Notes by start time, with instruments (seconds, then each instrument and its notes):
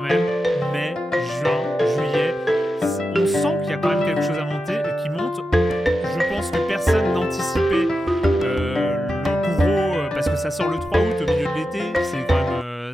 Already playing: kora D3 D4 F4 G4 A4
0.10 kora F3, balafon A4
0.28 kora D5
0.45 balafon B4
0.62 kora C4
0.96 kora F4
1.12 kora F4, balafon C5
1.29 kora D5
1.45 kora C3, balafon B4
1.64 kora D4
1.79 kora F4, balafon A4
1.98 kora C4
2.14 kora G4, balafon B4
2.47 kora E4, balafon A4
2.82 kora G2
3.00 kora E5
3.16 balafon G4
3.34 kora D3
3.67 kora G4
3.83 kora G3, balafon F4
4.01 kora E5
4.16 kora D3
4.34 kora E5
4.50 kora G4
4.68 kora D4
4.84 kora A4
5.18 kora F4
5.52 kora F3, balafon A4, djembe bass
5.70 kora D5, djembe slap
5.86 balafon B4, djembe tone
6.04 kora C4
6.20 balafon C5, djembe slap
6.37 kora F4, djembe slap, djembe tone
6.53 kora F4, balafon B4, djembe slap
6.70 kora D5
6.87 kora C3 C4, balafon A4, djembe tone, djembe bass
7.05 kora F4
7.21 kora A4
7.39 kora C4
7.55 kora G4, balafon G4, djembe slap, djembe tone
7.73 balafon E4
7.89 kora E4
8.07 balafon F4, djembe tone
8.23 kora G2, balafon G4, djembe bass
8.41 kora E5, djembe slap
8.57 djembe tone
8.75 kora D3
8.91 djembe slap
9.09 kora G4, djembe slap, djembe tone
9.25 kora G3, djembe slap
9.43 kora E5
9.58 kora D3 D4, djembe tone, djembe bass
9.77 kora G4
9.93 kora B4
10.11 kora D4
10.26 kora A4, djembe slap, djembe tone
10.60 kora F4
10.78 djembe tone
10.94 kora F3, balafon A4, djembe bass
11.11 djembe slap
11.28 balafon B4, djembe tone
11.45 kora C4
11.62 djembe slap
11.80 kora F4
11.95 kora F4, balafon C5, djembe slap
12.13 kora D5
12.29 kora C3 C4, balafon B4, djembe tone, djembe bass
12.47 kora F4